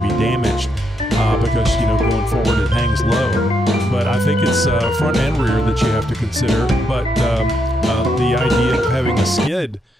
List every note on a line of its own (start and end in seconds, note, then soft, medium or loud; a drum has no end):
0.00 0.60 F4 medium
0.09 0.29 D2 medium
0.09 0.29 D3 medium
0.09 0.28 A3 medium
0.09 0.29 C4 medium
0.09 0.29 F4 medium
0.09 ride medium
0.31 0.37 D2 soft
0.43 0.76 C2 medium
0.43 snare medium
0.43 hi-hat pedal medium
0.43 ride medium
0.64 ride soft
0.76 0.96 G1 medium
0.76 ride medium
0.97 1.04 G1 soft
0.97 1.12 D4 medium
0.97 ride soft
1.09 1.42 A1 medium
1.09 snare medium
1.09 hi-hat pedal medium
1.09 ride medium
1.16 1.35 F4 medium
1.32 1.43 A#3 medium
1.32 1.43 E4 medium
1.32 1.44 G4 medium
1.32 1.44 A4 medium
1.43 1.76 C2 medium
1.43 ride medium
1.47 1.66 E4 medium
1.65 2.01 E4 loud
1.65 kick medium
1.65 ride medium
1.76 2.10 A#1 medium
1.76 hi-hat pedal medium
1.98 2.11 A#3 medium
1.98 2.11 E4 medium
1.98 2.11 A4 medium
1.98 ride soft
2.03 2.44 G4 medium
2.10 2.43 A1 medium
2.10 ride medium
2.31 2.43 A#3 medium
2.31 2.44 E4 medium
2.31 2.44 A4 medium
2.43 2.77 C2 medium
2.43 snare medium
2.43 hi-hat pedal medium
2.43 ride medium
2.48 2.66 A#4 medium
2.66 ride soft
2.72 3.38 C5 loud
2.78 3.11 C#2 medium
2.78 ride medium
3.11 3.44 E2 medium
3.11 snare medium
3.11 hi-hat pedal medium
3.11 ride medium
3.32 3.45 G3 medium
3.32 3.45 A#3 medium
3.32 3.46 E4 medium
3.32 ride medium
3.37 3.48 A#4 medium
3.45 3.78 G2 medium
3.50 3.68 F4 medium
3.66 3.78 G3 medium
3.66 3.79 A#3 medium
3.66 3.79 E4 medium
3.66 snare medium
3.66 ride medium
3.74 4.05 G4 medium
3.79 4.12 F#2 loud
3.79 hi-hat pedal medium
4.01 ride soft
4.05 4.36 B4 medium
4.12 4.45 G2 medium
4.12 ride soft
4.37 4.79 B4 loud
4.46 4.79 F2 medium
4.46 4.66 F3 medium
4.46 4.66 B3 medium
4.46 4.66 E4 medium
4.46 snare medium
4.46 hi-hat pedal medium
4.46 ride medium
4.68 kick soft
4.80 5.13 E2 medium
4.80 5.25 A#4 medium
4.80 ride medium
5.02 5.13 F3 medium
5.02 5.13 B3 medium
5.02 5.13 E4 medium
5.14 5.47 A1 medium
5.14 snare medium
5.14 hi-hat pedal medium
5.14 ride medium
5.27 5.35 G4 medium
5.35 ride soft
5.39 6.00 A4 medium
5.47 5.80 B1 medium
5.47 5.67 A3 medium
5.47 5.67 D4 medium
5.47 5.68 F4 medium
5.47 ride medium
5.81 6.14 D2 medium
5.81 snare medium
5.81 hi-hat pedal medium
5.81 ride medium
6.02 ride soft
6.15 6.48 E2 medium
6.15 ride medium
6.36 6.61 D4 medium
6.48 6.81 B1 medium
6.48 snare medium
6.48 hi-hat pedal medium
6.48 ride medium
6.61 6.70 F#4 medium
6.69 6.81 G3 medium
6.69 6.81 C4 medium
6.69 6.82 E4 medium
6.69 7.02 G4 loud
6.69 kick medium
6.69 ride medium
6.82 7.14 A1 medium
7.05 7.17 E4 medium
7.16 7.48 B1 medium
7.16 7.27 E4 medium
7.16 snare medium
7.16 hi-hat pedal medium
7.16 ride medium
7.36 8.07 E4 medium
7.36 ride soft
7.48 7.82 C2 medium
7.48 ride medium
7.82 8.15 E2 medium
7.82 snare medium
7.82 hi-hat pedal medium
7.82 ride medium
8.04 8.16 D3 medium
8.04 8.16 C4 medium
8.04 8.39 F#4 loud
8.04 8.17 F#4 medium
8.04 8.17 B4 medium
8.04 ride soft
8.16 8.49 D2 medium
8.16 ride medium
8.37 8.87 A#4 loud
8.37 ride soft
8.50 8.70 C2 medium
8.50 8.70 D3 medium
8.50 8.70 C4 medium
8.50 8.70 F#4 medium
8.50 8.70 B4 medium
8.50 snare medium
8.50 hi-hat pedal medium
8.50 ride medium
8.61 snare soft
8.70 8.78 C2 soft
8.70 snare soft
8.70 ride soft
8.83 9.17 E2 medium
8.83 8.95 A4 loud
8.83 ride medium
9.05 9.17 D3 medium
9.05 9.17 C4 medium
9.05 9.40 F4 medium
9.05 9.17 F#4 medium
9.05 9.17 B4 medium
9.16 9.37 F#2 medium
9.16 snare medium
9.16 hi-hat pedal medium
9.16 ride medium
9.37 9.45 F#2 soft
9.37 9.48 G4 loud
9.37 snare medium
9.37 ride medium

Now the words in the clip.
be damaged uh, because you know going forward it hangs low. But I think it's uh, front and rear that you have to consider. But um, uh, the idea of having a skid